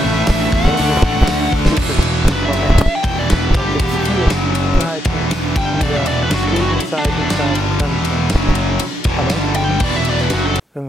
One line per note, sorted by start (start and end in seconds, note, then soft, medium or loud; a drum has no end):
0.00 0.77 A2 medium
0.00 0.78 E3 medium
0.00 0.77 A3 medium
0.00 0.78 A3 loud
0.00 0.77 E4 medium
0.00 0.76 B4 medium
0.00 0.29 E5 medium
0.04 0.21 A1 medium
0.27 0.47 A1 medium
0.27 0.55 E5 medium
0.27 snare loud
0.27 open hi-hat medium
0.52 0.71 E2 medium
0.52 1.51 F#5 medium
0.52 kick medium
0.77 0.97 D2 medium
0.77 1.77 D3 loud
0.77 1.78 A3 loud
0.77 1.77 D4 medium
0.77 1.79 D4 loud
0.77 1.77 A4 medium
0.77 1.78 E5 medium
0.77 open hi-hat medium
1.02 1.20 A1 medium
1.02 kick medium
1.27 1.47 D2 medium
1.27 snare loud
1.27 open hi-hat medium
1.52 1.71 D2 medium
1.52 kick medium
1.65 snare medium
1.76 2.25 E1 loud
1.76 2.27 E2 medium
1.76 2.28 B2 medium
1.76 2.28 E3 medium
1.76 kick loud
1.76 crash loud
2.02 ride medium
2.28 2.76 F#1 medium
2.28 2.79 F#2 medium
2.28 2.79 C#3 medium
2.28 2.79 F#3 medium
2.28 snare loud
2.28 ride medium
2.32 2.43 B4 medium
2.45 2.92 E5 loud
2.53 snare soft
2.53 ride medium
2.78 muted distorted electric guitar stroke medium
2.78 muted picked electric bass stroke soft
2.78 ride loud
2.95 3.18 G5 loud
3.03 3.51 E1 medium
3.03 3.53 E2 medium
3.03 3.54 B2 loud
3.03 3.54 E3 loud
3.03 kick loud
3.03 ride medium
3.19 3.30 D5 medium
3.30 3.54 B4 medium
3.30 snare loud
3.30 ride medium
3.54 3.78 G1 medium
3.54 3.79 G2 medium
3.54 3.79 D3 loud
3.54 3.80 G3 loud
3.54 4.29 G4 medium
3.54 kick loud
3.54 ride medium
3.79 4.26 E1 medium
3.79 4.29 E2 medium
3.79 4.29 B2 medium
3.79 4.30 E3 loud
3.79 kick loud
3.79 ride loud
4.05 ride medium
4.30 4.77 F#1 medium
4.30 4.80 F#2 medium
4.30 4.80 C#3 medium
4.30 4.81 F#3 medium
4.30 snare loud
4.30 ride medium
4.55 ride medium
4.81 muted picked electric bass stroke soft
4.81 muted distorted electric guitar stroke medium
4.81 ride loud
5.05 5.52 E1 medium
5.05 5.55 E2 medium
5.05 5.56 B2 loud
5.05 5.56 E3 loud
5.05 kick loud
5.05 ride medium
5.31 snare loud
5.31 ride loud
5.56 5.79 G1 medium
5.56 5.80 G2 medium
5.56 5.81 D3 loud
5.56 5.81 G3 medium
5.56 5.81 G5 loud
5.56 kick loud
5.56 ride medium
5.81 6.28 E1 medium
5.81 6.30 E2 medium
5.81 6.31 B2 medium
5.81 6.32 E3 loud
5.81 5.96 D5 medium
5.81 kick loud
5.81 ride loud
5.96 6.07 E5 medium
6.06 6.19 D5 medium
6.06 ride medium
6.23 6.33 B4 medium
6.30 6.78 F#1 medium
6.30 6.80 F#2 medium
6.30 6.80 C#3 medium
6.30 6.81 F#3 loud
6.30 6.45 F#4 medium
6.30 snare loud
6.30 ride loud
6.48 6.58 A4 medium
6.56 snare soft
6.56 ride medium
6.60 6.73 F#4 medium
6.73 6.83 E4 medium
6.80 muted picked electric bass stroke soft
6.80 muted distorted electric guitar stroke medium
6.80 ride loud
6.98 7.08 D4 medium
7.05 7.29 E1 medium
7.05 7.30 E2 loud
7.05 7.31 B2 medium
7.05 7.31 E3 loud
7.05 kick loud
7.05 ride medium
7.09 7.56 D4 loud
7.30 7.78 G1 medium
7.30 7.80 G2 medium
7.30 7.80 D3 loud
7.30 7.81 G3 loud
7.30 snare loud
7.30 ride medium
7.55 ride medium
7.80 8.28 E1 loud
7.80 8.30 E2 medium
7.80 8.30 B2 medium
7.80 8.31 E3 medium
7.80 kick loud
7.80 ride medium
8.05 ride medium
8.30 8.78 F#1 loud
8.30 8.81 F#2 loud
8.30 8.81 C#3 loud
8.30 8.81 F#3 medium
8.30 snare loud
8.30 ride loud
8.55 ride medium
8.80 muted picked electric bass stroke soft
8.80 muted distorted electric guitar stroke medium
8.80 ride loud
9.04 9.29 E1 medium
9.04 9.30 E2 loud
9.04 9.31 B2 medium
9.04 9.31 E3 medium
9.04 kick loud
9.04 ride medium
9.30 9.78 G1 medium
9.30 9.81 G2 medium
9.30 9.81 D3 medium
9.30 9.81 G3 loud
9.30 snare loud
9.30 ride medium
9.54 9.81 G5 loud
9.54 ride medium
9.79 10.28 E1 medium
9.79 10.32 E2 medium
9.79 10.32 B2 loud
9.79 10.31 E3 medium
9.79 10.32 E3 loud
9.79 10.31 B3 medium
9.79 10.60 F#4 medium
9.79 kick loud
9.79 crash loud
9.84 9.96 D5 medium
9.96 10.08 E5 medium
10.05 ride medium
10.10 10.21 D5 medium
10.18 10.33 B4 medium
10.18 snare soft
10.30 10.60 F#1 medium
10.30 10.60 F#2 medium
10.30 10.60 C#3 medium
10.30 10.60 F#3 medium
10.30 10.60 F#3 loud
10.30 10.60 C#4 medium
10.30 10.45 F#4 medium
10.30 snare loud
10.30 ride loud
10.46 10.58 A4 medium
10.56 ride medium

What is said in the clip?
in Hinsicht unterschiedliche Temperamente. Da gibt es viele Gelegenheiten, wie wir uns gegenseitig sagen könnten. Hm? Aber hm, wenn